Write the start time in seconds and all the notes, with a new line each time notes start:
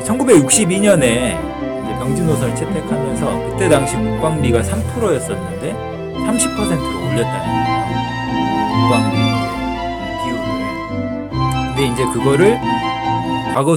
0.06 G1 C4 G4 C5 E5
0.30 G1 G4 C5 G5
0.51 G1 D4 G4 B4 F5
0.63 F4
0.73 G1 E4 G4 B4 E5
0.85 D4
0.96 C2 C4 E4 C5 G5
1.18 E4 G4 E5
1.39 C2 D4 E4 C5 G5
1.60 C4 G4 E5
1.83 C2 B3 E4 C5 G5
2.04 A3 G4 E5
2.25 A#1 A#3 E4 C5 G5
2.46 C4 G4 A#4 E5
2.68 A#1 G3 E4 C5 G5
2.89 A#3 G4 A#4 E5
3.10 A#1 A#3 E4 C5 G5
3.31 G4 A#4 E5
3.52 A1 C4 A4 C5 A5
3.73 F4 A4 F5
3.94 A1 A3 A4 C5 A5
4.16 B3 F4 A4 F5
4.37 F1 A3 F4 B4 F5
4.59 G3 G4 D5
4.81 E1 E3 E4 C5 G5
5.04 G4 E5
5.26 E1 G4 C5 G5
5.49 B4 E5
5.71 E1 A4 C5 G5
5.92 G4 E5
6.14 C2 C3 C4 E4 E5 C6
6.34 C4 E4 E6
6.57 C2 C3 C4 E4 C5 D6
6.79 C4 E4 C6
7.01 C2 C3 C4 E4 E5 B5
7.22 C4 E4 A5
7.44 A#1 A#2 C4 E4 G5 A#5
7.65 C4 E4 C6
7.86 A#1 A#2 C4 E4 G5 A#5
8.08 C4 E4 A#5
8.29 A#1 A#2 C4 E4 G5 A#5
8.50 C4 E4
8.71 A1 A2 C4 F4 A5 C6
8.92 C4 F4 E6
9.13 A1 A2 C4 F4 F5 D6
9.34 C4 F4 C6
9.56 A1 A2 C4 F4 F5 A5
9.77 C4 F4 B5
10.00 G1 G2 C4 E4 E5 B5
10.23 C4 E4
10.45 G1 G2 C4 E4 C6
10.67 C4 E4
10.89 G1 G2 B3 D4
11.11 B3 D4
11.32 C2 C3 C4 E4 G5 C6
11.55 C4 E4 E6
11.76 C2 C3 C4 E4 A5 D6
11.98 C4 E4 C6
12.19 C2 C3 C4 E4 G5 B5
12.40 C4 E4 A5
12.61 A#1 A#2 C4 E4 G5 A#5
12.82 C4 E4 C6
13.03 A#1 A#2 C4 E4 G5 A#5
13.25 C4 E4 A#5
13.45 A#1 A#2 C4 E4 G5 A#5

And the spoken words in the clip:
1962년에 이제 병진 노선을 채택하면서 그때 당시 국방비가 3%였었는데 30%로 올렸다는 거예요. 어, 음. 국방비 이제 이 비율을 근데 이제 그거를 어, 과거